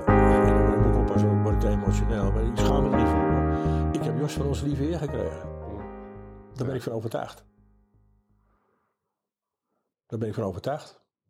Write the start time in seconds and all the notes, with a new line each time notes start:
0.07 G#1 G#2 G#3 C4 D#4 G4
0.44 G#1
0.80 G#1
1.16 G#2
1.51 G#1
1.87 G#1
2.23 G#1
2.57 G#1 G#3 C4 D#4 G4
2.92 D#2 D#3 A#3 C#4 D#4 G4
3.30 D#2
3.65 D#2
4.01 D#3
4.37 D#2
4.72 D#2
5.08 D#2 A#4 D#5
5.26 G4 C#5
5.44 D#2 G4 C5
5.62 F4 A#4
5.78 G#1 G#2 G#3 C4 D#4 G4
6.15 G#1
6.51 G#1
6.87 G#2
7.23 G#1
7.58 G#1
7.94 G#1
8.29 G#1